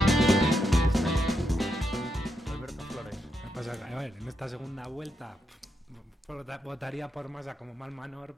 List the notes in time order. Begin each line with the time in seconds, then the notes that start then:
Already playing: E1 G3 D4 E4 B4
0.07 D4, snare, closed hi-hat
0.20 snare
0.28 G2, snare, closed hi-hat
0.41 D2 E3, snare
0.51 snare, closed hi-hat
0.63 snare
0.72 E2 E3, kick, closed hi-hat
0.85 kick
0.95 E2, snare, closed hi-hat
1.06 E3, snare
1.16 E3, kick, closed hi-hat
1.28 snare, closed hi-hat
1.38 E1, snare
1.49 E2, kick, closed hi-hat
1.60 G2 G3, snare, closed hi-hat
1.71 G3, snare
1.81 D4, kick, closed hi-hat
1.93 B2, snare, closed hi-hat
2.04 snare
2.14 D2 E3, kick, closed hi-hat
2.25 snare, closed hi-hat
2.37 snare
2.47 D2 D3 A3 F#4 C5, kick, closed hi-hat
2.68 D2, closed hi-hat
2.80 D3, closed hi-hat
2.90 D3, snare, closed hi-hat
3.12 A1, snare, closed hi-hat
3.24 D2
3.34 F#3, kick, closed hi-hat
3.45 A1 F#3
3.55 C4, snare, closed hi-hat
3.61 snare, closed hi-hat
3.66 snare, closed hi-hat
3.72 snare, closed hi-hat
3.76 F#2, snare, closed hi-hat
3.89 C2 D3, snare
3.99 snare, closed hi-hat
4.11 snare
4.20 D2 D3, kick, closed hi-hat
4.32 kick
4.42 D2, closed hi-hat
4.54 D3
4.64 D3, snare, closed hi-hat
4.76 snare
4.86 A1, kick, closed hi-hat
4.97 D2, closed hi-hat
5.07 F#2 F#3, snare, closed hi-hat
5.13 snare, closed hi-hat
5.18 F#3, snare, closed hi-hat
5.24 snare, closed hi-hat
5.29 F#3, snare, closed hi-hat
5.41 B2
5.51 closed hi-hat
5.63 C2 D3, snare, closed hi-hat
5.84 closed hi-hat